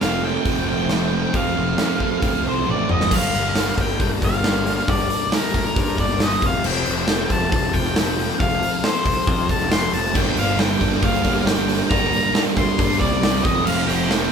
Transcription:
Already playing: F1 F2
0.00 C3 F3 A3 C4 F5, snare, open hi-hat
0.22 F3 A3 C4 G5
0.44 F1 F2 C3 F3 A3 C4, kick, open hi-hat
0.67 F1 F3 A3 C4 G5
0.88 F2 C3 F3 A3 C4, snare, open hi-hat
1.11 C3 F3 A3 C4
1.32 F2 C3 F3 A3 C4 F5, kick, open hi-hat
1.55 F1 F3 A3 C4
1.76 C3 F3 A3 C4, snare, open hi-hat
1.99 F3 A3 C4, kick
2.20 D2 F2 C3 F3 A3 C4, kick, open hi-hat
2.43 C2 F3 A3 C4
2.49 C5
2.66 A1 F2 C3 F3 A3 C4, high tom
2.71 D5
2.87 G1 C3 F3 A3 C4, mid tom
2.91 D#5
3.01 snare
3.11 G1 G2 D3 G3 A#3 D4 G4 A#4 D5 A#5, kick, crash
3.15 F5
3.33 G1 G3 A#3 D4, open hi-hat
3.55 D3 G3 A#3 D4, snare, open hi-hat
3.77 G1 G2 D3 G3 A#3 D4, kick, open hi-hat
3.81 G5
3.99 G1 D3 G3 A#3 D4 G5, kick, open hi-hat
4.20 G1 G2 D3 G3 A#3 D4, kick, open hi-hat
4.24 F5
4.43 D3 G3 A#3 D4, snare, open hi-hat
4.65 G3 A#3 D4, open hi-hat
4.87 G1 G2 D3 G3 A#3 D4 D5, kick, open hi-hat
5.08 G3 A#3 D4, open hi-hat
5.31 D3 G3 A#3 D4 A#4, snare, open hi-hat
5.53 D2 G2 D3 G3 A#3 D4, kick, open hi-hat
5.75 G2 D3 G3 A#3 D4, kick, open hi-hat
5.97 G1 G2 D3 G3 A#3 D4 D5, kick, open hi-hat
6.10 snare
6.19 D3 G3 A#3 D4, snare, open hi-hat
6.23 D#5
6.40 F1 F2 C3 F3 A3 C4 F4 A4 C5 A5, kick, open hi-hat
6.46 F5
6.62 F1 F2 C3 F3 A3 C4, crash
6.67 G5
6.84 F1 F3 A3 C4, open hi-hat
7.06 C3 F3 A3 C4, snare, open hi-hat
7.28 F1 F2 C3 F3 A3 C4 A5, kick, open hi-hat
7.51 F1 C3 F3 A3 C4 A5, kick, open hi-hat
7.72 F1 F2 C3 F3 A3 C4 G5, kick, open hi-hat
7.85 snare
7.94 C3 F3 A3 C4, snare, open hi-hat
8.16 F3 A3 C4, open hi-hat
8.37 F1 F2 C3 F3 A3 C4 F5, kick, open hi-hat
8.60 F3 A3 C4, open hi-hat
8.82 C3 F3 A3 C4 C5, snare, open hi-hat
9.04 C2 F2 C3 F3 A3 C4, kick, open hi-hat
9.26 F2 C3 F3 A3 C4, kick, open hi-hat
9.49 F1 F2 C3 F3 A3 C4 A5, kick, open hi-hat
9.61 snare
9.70 C3 F3 A3 C4 C6, snare, open hi-hat
9.93 F1 F3 A3 C4 A5, open hi-hat
10.14 G1 G2 D3 G3 A#3 D4 G4 A#4 D5 G5 A#5, kick, crash
10.35 G1 G3 A#3 D4 F5, open hi-hat
10.56 G2 D3 G3 A#3 G5, snare, open hi-hat
10.61 D4
10.79 G1 G2 D3 G3 A#3 D4, kick, open hi-hat
11.01 G1 D3 G3 A#3 D4 F5, kick, open hi-hat
11.23 G1 G2 D3 G3 A#3 D4, kick, open hi-hat
11.45 D3 G3 A#3 D4 G5, snare, open hi-hat
11.68 G3 A#3 D4, open hi-hat
11.89 G1 G2 D3 G3 A#3 D4 A#5, kick, open hi-hat
12.12 G3 A#3 D4, open hi-hat
12.31 G2 D3 G3 A#5
12.35 A#3 D4, snare, open hi-hat
12.55 D2 G2 D3 G3 A#3 D4 C6, kick, open hi-hat
12.78 G2 D3 G3 A#3 D4, kick, open hi-hat
13.00 C2 G2 D3 G3 A#3 D4 D5, kick, open hi-hat
13.12 snare
13.21 D3 G3 A#3 D4, snare, open hi-hat
13.43 F1 F2 C3 F3 A3 C4 F4 A4 C5 D#5 A5, kick, open hi-hat
13.65 F1 F2 C3 F3 A3 C4 F5, crash
13.87 F1 F3 A3 C4 G5, open hi-hat
14.07 F2 C3 F3 A3, snare, open hi-hat
14.12 C4

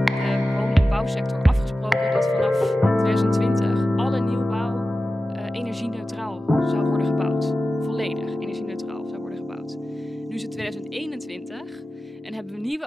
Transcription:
Already playing: C3 G3 D4 E4 A#4
0.08 finger snap
0.77 kick
1.45 kick
1.92 C5 E5, finger snap
2.15 A#4 D5
2.38 A4 C5
2.61 G4 A#4
2.82 A2 G3 C4 E4
2.87 A4
6.48 D3 A3
6.53 C4 E4
6.58 F4

